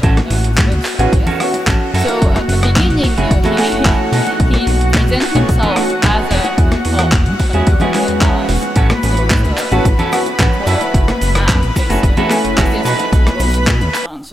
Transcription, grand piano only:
0.99 B3 C#4 E4 F#4
1.40 B3 C#4 E4 F#4
3.17 A3 C#4 E4 G#4
3.45 A3 C#4 E4 G#4
3.58 A3 C#4 E4 G#5
5.35 A3 C#4 D#4 F#4
5.76 A3 C#4 D#4 F#4
7.53 G#3 B3 C#4 F#4
7.81 G#3 B3 C#4 F#4
7.94 G#3 B3 C#4 G#4
9.71 B3 C#4 E4 F#4
10.12 B3 C#4 E4 F#4
11.90 A3 C#4 E4 G#4
12.17 A3 C#4 E4 G#4
12.30 A3 C#4 E4 G#5

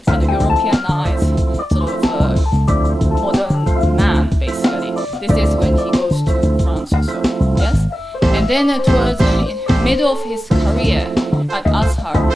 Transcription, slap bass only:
0.08 D2
0.40 D2
0.73 muted slap bass stroke
0.89 D3
1.22 D2
1.54 muted slap bass stroke
1.71 D2
2.04 muted slap bass stroke
2.20 C2
2.53 C#2
2.68 D2
3.01 D2
3.34 muted slap bass stroke
3.50 D3
3.83 D2
3.99 D2
5.29 D2
5.62 D2
5.95 muted slap bass stroke
6.11 D3
6.43 D2
6.76 muted slap bass stroke
6.92 D2
7.24 muted slap bass stroke
7.40 C2
7.73 G#1
8.22 A1
8.87 A1
9.20 A1
9.70 A1
10.51 D2
10.84 D2
11.16 muted slap bass stroke
11.33 D3
11.66 D2
11.98 muted slap bass stroke
12.14 D2

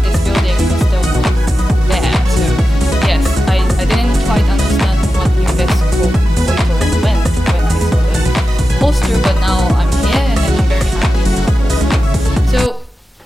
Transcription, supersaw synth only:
0.03 G#4 E5
0.15 E4
0.26 E4
0.37 E4
0.48 B4 D#5
0.59 E4
0.70 E4
0.81 B4 D#5
0.93 F#4
1.03 D#5 F#5
1.14 F#4
1.26 F#4
1.37 B4 G#5
1.48 F#4
1.59 B4 D#5
1.70 F#4
1.81 F#4
2.03 F#4
2.14 F#4
2.25 A4 C#5
2.36 F#4
2.47 F#4
2.58 E4 C#5
2.69 C#4
2.81 C#4
2.92 B4 D#5
3.03 C#4
3.14 C#4
3.25 C#5 E5
3.36 F#4
3.47 F#4
3.59 A4 C#5
3.70 F#4
3.81 F#4
3.92 F#4
4.03 G#4 B4
4.15 F#4
4.26 F#4
4.37 G#4 B4
4.48 C#4
4.59 B4 D#5
4.70 C#4
4.81 C#4
4.92 C#5 E5
5.03 C#4
5.14 A4 C#5
5.26 F#4
5.37 F#4
5.59 F#4
5.70 F#4
5.81 B4 D#5
5.92 F#4
6.03 F#4
6.14 E5 G#5
6.26 B4
6.37 B4
6.48 E5 G#5
6.59 B4
6.70 B4
6.81 G#5 B5
6.93 B4
7.04 B4
7.14 E5 G#5
7.26 B4
7.37 B4
7.48 B4
7.59 D#5 F#5
7.70 B4
7.81 B4
7.92 D#5 F#5
8.04 B4
8.14 F#5 A5
8.25 B4
8.37 B4
8.47 D#5 B5
8.59 B4
8.70 B4 G#5
8.81 B4
8.92 B4
9.14 B4
9.25 B4
9.36 D#5 B5
9.48 B4
9.59 B4
9.70 E4 C#5
9.81 C#4
9.92 C#4
10.03 B4 D#5
10.14 C#4
10.25 C#4
10.36 C#5 E5
10.48 F#4
10.59 F#4
10.70 A4 C#5
10.81 F#4
10.92 F#4
11.03 F#4
11.14 G#4 B4
11.26 F#4
11.37 F#4
11.48 G#4 B4
11.59 C#4
11.70 B4 D#5
11.81 C#4
11.92 C#4
12.03 C#5 E5
12.14 C#4
12.25 A4 C#5
12.36 F#4
12.47 F#4

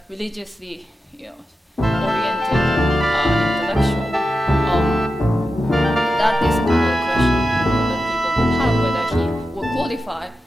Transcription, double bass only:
1.80 A1
2.52 E1
2.77 D2
3.26 A1
3.74 C#2
4.48 C#2
4.72 D2
5.21 A1
5.46 C2
5.70 D2
6.42 D2
6.67 E2
7.15 B1
7.39 G1
7.63 A1
8.37 E1
8.63 A1
9.12 E2
9.60 A1

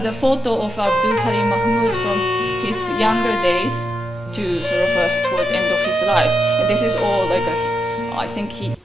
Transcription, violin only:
0.85 C5
1.11 A#4
1.17 G#4
1.26 A#4
1.92 F#4
2.74 F#4
2.85 F4
4.63 D5
5.24 C5
5.38 D#5
5.42 D5
5.84 D#5
6.98 A#4

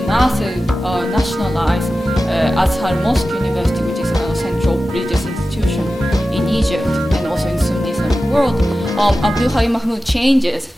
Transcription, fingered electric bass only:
0.08 A#1
0.33 C#2
0.56 A#1
0.69 C2
1.43 G1
1.68 A#1
2.05 C#2
2.17 A#1
2.42 D#2
2.92 D#2
3.41 C#2
3.65 A#1
4.03 A#1
4.28 G#1
4.52 A#1
4.64 C2
5.38 G1
5.63 A#1
6.01 C#2
6.12 A#1
6.38 D#2
6.87 D#2
7.37 G#1
7.61 A#1
7.98 A#1
8.22 C#2
8.47 A#1
8.60 F2
9.23 D#2
9.35 D#2
9.47 G#1

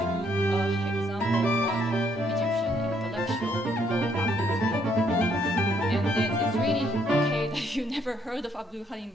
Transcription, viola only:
0.01 F4
0.25 G4
1.20 E4
1.43 G4
1.68 E4
1.92 G4
2.18 D4
2.42 E4
2.67 C#4
2.92 E4
3.15 F4
3.28 C4
3.41 A3
3.53 F4
3.65 D4
3.77 A#3
3.88 F4
4.01 D4
4.14 E4
4.25 A#3
4.38 G3
4.49 E4
4.61 A3
4.71 E3
4.84 C#4
4.96 A3
5.07 D4
5.18 A3
5.31 F3
5.43 D4
5.54 A#3
5.66 G3
5.78 E4
5.91 A#3
6.03 D4
6.16 A3
6.29 F3
6.41 D4
6.53 A3
6.67 G3
6.79 C#4
6.93 A3
7.06 D4

